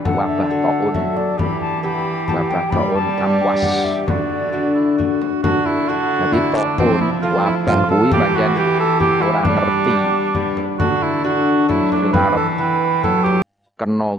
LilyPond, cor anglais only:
\new Staff \with { instrumentName = "Cor anglais" } { \time 3/4 \key d \mixolydian \tempo 4 = 134 a'4 a'2 | g'4 g'2 | g'2. | fis'4 fis'8 e'8 fis'4 |
fis'8 e'8 fis'4 e'8 d'8 | c'8 e'8 f'8 e'8 f'8 a'8 | g'8 fis'8 g'8 a'8 g'8 e'8 | d'2~ d'8 r8 |
fis'8 e'8 fis'4 e'8 d'8 | b'8 a'8 b'4 a'8 g'8 | }